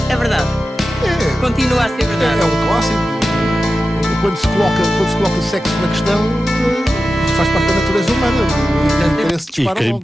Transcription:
0.00 0.60 C1 medium
0.00 1.61 C2 medium
0.00 2.01 C3 medium
0.00 0.38 G3 medium
0.00 0.42 A3 medium
0.00 0.80 C4 medium
0.00 1.60 E4 medium
0.00 1.20 A4 medium
0.00 6.83 A4 medium
0.00 0.38 D5 medium
0.00 1.97 E5 medium
0.00 1.97 C6 medium
0.38 1.20 G3 medium
0.38 2.00 C5 medium
0.38 closed hi-hat medium
0.79 1.82 C1 medium
0.79 2.42 A3 medium
0.79 snare medium
0.79 closed hi-hat medium
1.20 2.04 G3 medium
1.20 3.63 A4 medium
1.20 closed hi-hat medium
1.60 2.03 C4 medium
1.60 3.24 E4 medium
1.60 closed hi-hat medium
2.01 3.04 A1 medium
2.01 4.04 A2 medium
2.01 3.22 E4 loud
2.01 2.82 D5 medium
2.01 6.84 G5 medium
2.01 9.26 C6 medium
2.01 kick medium
2.01 closed hi-hat medium
2.41 4.85 A3 medium
2.41 closed hi-hat medium
2.82 3.63 C4 medium
2.82 4.44 C5 medium
2.82 closed hi-hat medium
3.22 4.25 A1 medium
3.22 4.00 E4 medium
3.22 5.66 E4 medium
3.22 snare loud
3.22 closed hi-hat medium
3.63 5.26 C4 medium
3.63 6.06 A4 medium
3.63 closed hi-hat medium
4.03 6.47 A4 medium
4.03 closed hi-hat medium
4.43 5.46 A1 medium
4.43 6.47 A2 medium
4.43 5.62 A4 loud
4.43 5.24 D5 medium
4.43 kick loud
4.43 closed hi-hat medium
4.84 7.27 A3 medium
4.84 closed hi-hat medium
5.25 6.06 C4 medium
5.25 6.86 C5 medium
5.25 closed hi-hat medium
5.65 6.68 A1 medium
5.65 8.09 E4 medium
5.65 snare loud
5.65 closed hi-hat medium
6.06 7.68 C4 medium
6.06 8.48 A4 medium
6.06 closed hi-hat medium
6.47 6.90 C4 medium
6.47 7.71 A4 medium
6.47 closed hi-hat medium
6.86 7.89 C1 medium
6.86 8.90 C2 medium
6.86 8.09 E4 loud
6.86 9.31 A4 medium
6.86 7.66 D5 medium
6.86 9.31 E5 medium
6.86 kick loud
6.86 closed hi-hat medium
7.27 9.30 C3 medium
7.27 closed hi-hat medium
7.67 8.50 G3 medium
7.67 9.29 C5 medium
7.67 closed hi-hat medium
8.08 9.11 C1 medium
8.08 9.31 A3 medium
8.08 8.52 E4 loud
8.08 snare medium
8.08 closed hi-hat medium
8.48 9.31 G3 medium
8.48 9.31 D4 loud
8.48 9.31 A4 medium
8.48 closed hi-hat medium
8.89 9.31 E4 medium
8.89 closed hi-hat medium

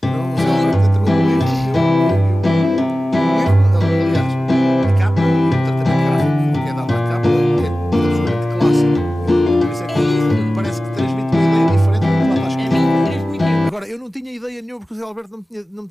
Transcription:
0.03 0.69 C3 loud
0.37 0.70 E3 medium
0.37 0.70 G3 medium
0.37 0.71 C4 medium
0.37 0.71 E4 loud
0.72 1.38 G2 medium
1.06 1.39 E3 medium
1.06 1.39 G3 medium
1.06 1.40 C4 medium
1.06 1.40 E4 medium
1.41 2.06 C3 loud
1.74 2.07 E3 medium
1.74 2.08 G3 medium
1.74 2.08 C4 medium
1.74 2.08 E4 medium
2.09 2.75 G2 medium
2.43 2.61 E3 medium
2.43 2.62 G3 medium
2.43 2.62 C4 medium
2.43 2.61 E4 medium
2.62 2.78 C4 medium
2.62 2.77 E4 medium
2.78 3.43 C3 loud
3.12 3.45 E3 medium
3.12 3.45 G3 medium
3.12 3.45 C4 medium
3.12 3.46 E4 loud
3.46 4.11 G2 medium
3.80 4.13 E3 medium
3.80 4.13 G3 medium
3.80 4.14 C4 medium
3.80 4.14 E4 medium
4.15 4.80 C3 loud
4.48 4.81 E3 medium
4.48 4.82 G3 medium
4.48 4.82 C4 medium
4.48 4.82 E4 medium
4.83 5.48 G2 medium
5.16 5.50 E3 medium
5.16 5.50 G3 medium
5.16 5.50 C4 medium
5.16 5.50 E4 medium
5.51 6.17 C3 medium
5.85 6.18 E3 medium
5.85 6.18 G3 medium
5.85 6.19 C4 loud
5.85 6.19 E4 loud
6.20 6.52 D3 medium
6.54 6.87 C3 medium
6.88 7.54 A#2 loud
7.23 7.56 D3 medium
7.23 7.56 A#3 medium
7.23 7.56 D4 medium
7.23 7.57 F4 medium
7.58 8.23 F2 medium
7.92 8.24 D3 medium
7.92 8.24 A#3 medium
7.92 8.25 D4 medium
7.92 8.25 F4 medium
8.27 8.91 A#2 loud
8.61 8.93 D3 medium
8.61 8.93 A#3 medium
8.61 8.93 D4 medium
8.61 8.93 F4 loud
8.95 9.60 F2 medium
9.27 9.46 D3 medium
9.27 9.46 A#3 medium
9.27 9.46 D4 medium
9.27 9.45 F4 loud
9.46 9.62 D4 soft
9.46 9.61 F4 medium
9.61 10.27 A#2 loud
9.95 10.29 D3 medium
9.95 10.29 A#3 medium
9.95 10.29 D4 medium
9.95 10.30 F4 medium
10.30 10.63 A2 medium
10.65 10.98 A#2 medium
10.99 11.65 C3 loud
11.32 11.66 E3 medium
11.32 11.66 G3 medium
11.32 11.67 C4 medium
11.32 11.67 E4 loud
11.68 12.34 G2 medium
12.02 12.20 E3 medium
12.02 12.20 G3 medium
12.02 12.21 C4 medium
12.02 12.19 E4 medium
12.20 12.37 C4 soft
12.20 12.35 E4 medium
12.36 13.02 C3 loud
12.71 13.04 E3 medium
12.71 13.04 G3 medium
12.71 13.04 C4 loud
12.71 13.05 E4 medium
13.05 13.69 G2 medium
13.39 13.69 E3 medium
13.39 13.69 G3 medium
13.39 13.69 C4 medium
13.39 13.69 E4 medium

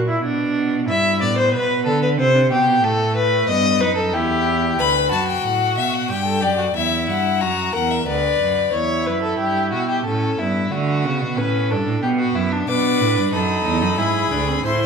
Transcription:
0.00 0.23 A#2 medium
0.08 0.23 E4 medium
0.24 0.90 B2 medium
0.24 0.88 D4 medium
0.88 1.23 G2 medium
0.88 1.23 E4 medium
0.88 1.19 E5 medium
1.21 1.55 A2 medium
1.21 2.18 B3 medium
1.21 1.38 D5 medium
1.38 1.53 C5 medium
1.54 1.88 B2 medium
1.54 1.86 B4 medium
1.86 2.19 D3 medium
1.86 2.02 A4 medium
2.03 2.09 B4 medium
2.18 2.52 C3 medium
2.18 2.34 C4 medium
2.18 2.51 C5 medium
2.35 2.41 D4 medium
2.50 2.82 B2 medium
2.50 2.57 C4 medium
2.50 2.85 G4 medium
2.67 2.83 B3 medium
2.83 3.47 A2 medium
2.83 3.50 A3 medium
2.83 3.16 A4 loud
3.16 3.48 B4 loud
3.48 3.82 G2 medium
3.48 3.82 B3 medium
3.48 3.82 D#5 medium
3.80 4.15 F#2 medium
3.80 4.15 D#4 medium
3.80 3.96 B4 medium
3.96 4.15 A4 medium
4.13 4.78 E2 medium
4.13 4.79 E4 medium
4.13 4.81 G4 medium
4.78 5.13 D2 medium
4.78 5.12 B4 medium
4.78 5.09 B5 loud
5.11 5.44 F#2 medium
5.11 6.11 F#4 medium
5.11 5.27 A5 medium
5.27 5.45 G5 medium
5.44 5.79 A2 medium
5.44 5.77 F#5 medium
5.77 6.11 B2 medium
5.77 5.95 E5 medium
5.94 6.09 F#5 medium
6.09 6.44 G2 medium
6.09 6.25 G4 medium
6.09 6.44 G5 medium
6.26 6.42 A4 medium
6.41 6.75 F#2 medium
6.41 6.57 G4 medium
6.41 6.75 D5 medium
6.57 6.64 F#4 medium
6.74 7.09 E2 medium
6.74 7.43 E4 medium
6.74 7.08 E5 medium
7.08 7.43 G2 medium
7.08 7.43 F#5 medium
7.41 7.74 F#2 medium
7.41 7.74 F#4 medium
7.41 7.74 A#5 medium
7.73 8.07 E2 medium
7.73 8.06 A#4 medium
7.73 7.92 F#5 medium
7.91 8.07 E5 medium
8.06 8.40 D2 medium
8.06 8.72 B4 medium
8.06 8.72 D5 medium
8.40 8.73 F#2 medium
8.73 9.09 E2 medium
8.73 10.02 E4 medium
8.73 9.08 C#5 medium
9.06 9.39 F#2 medium
9.06 9.22 B4 medium
9.23 9.38 A4 medium
9.39 9.74 G2 medium
9.39 9.71 G4 medium
9.72 10.05 B2 medium
9.72 9.88 F#4 medium
9.89 10.04 G4 medium
10.05 10.38 A2 medium
10.05 10.38 C#4 medium
10.05 10.40 A4 medium
10.38 10.71 G2 medium
10.38 10.72 B3 medium
10.38 10.73 E4 medium
10.72 11.06 D3 medium
10.72 11.06 A3 medium
10.72 11.39 F#4 medium
11.05 11.23 C#3 medium
11.05 11.39 B3 medium
11.22 11.39 B2 medium
11.37 11.72 A2 medium
11.37 11.73 C#4 medium
11.37 11.72 B4 medium
11.70 11.86 G2 medium
11.70 12.05 D4 medium
11.70 12.02 A4 medium
11.87 12.02 A2 medium
12.02 12.35 B2 medium
12.02 12.68 B3 medium
12.02 12.09 G4 medium
12.19 12.37 F#4 medium
12.35 12.67 F#2 medium
12.35 12.54 E4 medium
12.52 12.70 D4 medium
12.68 13.02 B2 medium
12.68 13.34 D4 medium
12.68 13.33 B4 medium
12.68 13.29 D6 medium
13.01 13.18 A2 medium
13.17 13.32 G2 medium
13.32 13.65 F#2 medium
13.32 13.99 D#4 medium
13.32 14.00 A4 medium
13.32 14.63 B5 medium
13.66 13.83 E2 medium
13.82 14.00 F#2 medium
13.98 14.31 G#2 medium
13.98 14.32 E4 medium
13.98 14.65 G#4 medium
14.31 14.65 D2 medium
14.31 14.50 D4 medium
14.48 14.64 C4 medium
14.65 14.86 A2 medium
14.65 14.86 E4 medium
14.65 14.86 C5 medium
14.65 14.86 C6 medium

